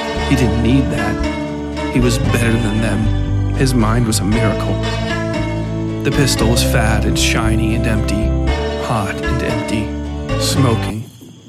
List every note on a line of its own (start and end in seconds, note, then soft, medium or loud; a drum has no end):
0.00 0.14 D2 medium
0.00 0.15 D3 medium
0.00 0.14 A3 medium
0.00 0.15 A3 medium
0.00 0.16 A3 medium
0.00 0.16 A3 loud
0.00 0.14 D4 medium
0.00 0.15 D4 medium
0.00 0.16 D4 medium
0.00 0.14 F#4 medium
0.00 0.15 F#4 medium
0.00 0.17 F#4 medium
0.00 shaker soft
0.16 0.86 D2 medium
0.16 0.67 D3 medium
0.16 0.68 A3 medium
0.16 2.23 A3 medium
0.16 0.98 A3 medium
0.16 2.22 D4 medium
0.16 0.70 D4 medium
0.16 2.22 F#4 medium
0.16 0.69 F#4 medium
0.68 0.94 D3 medium
0.68 0.95 A3 medium
0.68 0.94 D4 medium
0.68 0.92 F#4 medium
0.93 1.17 D2 medium
0.93 1.47 A3 soft
0.93 1.47 D4 soft
0.93 1.45 F#4 medium
0.98 1.23 E4 medium
1.19 1.89 D2 medium
1.23 1.75 D4 medium
1.46 1.71 A3 soft
1.46 1.72 D4 soft
1.46 1.72 F#4 soft
1.72 2.23 D3 medium
1.72 2.24 A3 medium
1.72 2.24 D4 medium
1.72 2.25 F#4 medium
1.77 2.01 D4 medium
1.98 2.21 A1 medium
1.98 2.27 C4 medium
2.24 2.94 G1 medium
2.24 2.76 G2 medium
2.24 2.76 D3 medium
2.24 2.75 G3 medium
2.24 4.30 B3 medium
2.24 2.76 B3 medium
2.24 4.30 D4 medium
2.24 2.77 D4 medium
2.24 4.30 G4 medium
2.24 2.77 G4 medium
2.29 3.26 B3 medium
2.76 3.02 G3 medium
2.76 3.03 B3 medium
2.76 3.03 D4 medium
2.76 3.02 G4 medium
3.02 3.25 G1 medium
3.02 3.55 G3 soft
3.02 3.55 B3 medium
3.02 3.54 D4 medium
3.02 3.53 G4 medium
3.28 3.98 G1 medium
3.54 3.78 G3 soft
3.54 3.79 B3 medium
3.54 3.80 D4 medium
3.54 3.80 G4 medium
3.79 4.32 G3 medium
3.79 4.32 B3 medium
3.79 4.33 D4 medium
3.79 4.33 G4 medium
4.07 4.30 G1 medium
4.32 5.02 A1 medium
4.32 4.84 A2 medium
4.32 4.83 E3 medium
4.32 4.82 A3 medium
4.32 4.83 A3 medium
4.32 6.39 A3 medium
4.32 4.84 C#4 medium
4.32 6.39 E4 medium
4.32 4.86 E4 medium
4.32 6.39 C#5 medium
4.83 5.10 E3 medium
4.83 5.10 A3 medium
4.83 5.11 C#4 medium
4.83 5.09 E4 medium
5.09 5.34 A1 medium
5.09 5.63 A3 soft
5.09 5.63 C#4 soft
5.09 5.34 E4 medium
5.09 5.61 E4 soft
5.33 6.06 A1 medium
5.33 6.09 D4 medium
5.62 5.88 A3 soft
5.62 5.88 C#4 soft
5.62 5.88 E4 medium
5.88 6.40 E3 soft
5.88 6.40 A3 medium
5.88 6.41 C#4 medium
5.88 6.41 E4 medium
6.12 6.37 A1 medium
6.12 6.36 C#4 medium
6.37 7.10 C2 medium
6.37 7.38 C4 medium
6.41 6.92 C3 medium
6.41 6.91 E3 medium
6.41 6.92 G3 medium
6.41 8.46 G3 medium
6.41 6.93 C4 medium
6.41 8.47 C4 medium
6.41 8.46 E4 medium
6.41 6.93 E4 medium
6.92 7.18 E3 medium
6.92 7.19 G3 medium
6.92 7.18 C4 medium
6.92 7.16 E4 medium
7.17 7.41 C2 medium
7.17 7.71 G3 soft
7.17 7.69 C4 medium
7.17 7.68 E4 medium
7.44 8.13 C2 medium
7.70 7.95 G3 soft
7.70 7.96 C4 medium
7.70 7.95 E4 medium
7.95 8.47 E3 medium
7.95 8.48 G3 medium
7.95 8.48 C4 medium
7.95 8.48 E4 medium
8.22 8.45 C2 medium
8.47 9.17 D2 medium
8.47 8.98 D3 medium
8.47 9.27 A3 medium
8.47 10.53 A3 medium
8.47 8.99 A3 medium
8.47 10.53 D4 medium
8.47 9.01 D4 medium
8.47 10.53 F#4 medium
8.47 9.00 F#4 medium
9.00 9.25 D3 medium
9.00 9.26 A3 medium
9.00 9.25 D4 medium
9.00 9.24 F#4 medium
9.23 9.49 D2 medium
9.23 9.77 D4 soft
9.23 9.51 E4 medium
9.23 9.76 F#4 soft
9.28 9.78 A3 soft
9.50 10.21 D2 medium
9.50 10.28 D4 loud
9.77 10.04 A3 soft
9.77 10.04 D4 soft
9.77 10.03 F#4 soft
10.03 10.54 D3 soft
10.03 10.56 A3 medium
10.03 10.55 D4 medium
10.03 10.56 F#4 medium
10.29 10.52 A1 medium
10.29 10.55 C4 medium
10.55 10.90 G1 medium
10.55 10.90 G2 medium
10.55 10.90 D3 medium
10.55 10.90 G3 medium
10.55 10.90 B3 medium
10.55 10.90 D4 medium
10.55 10.90 G4 medium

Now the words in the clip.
He didn't need that. He was better than them. His mind was a miracle. The pistol was fat and shiny and empty, hot and empty, smoking.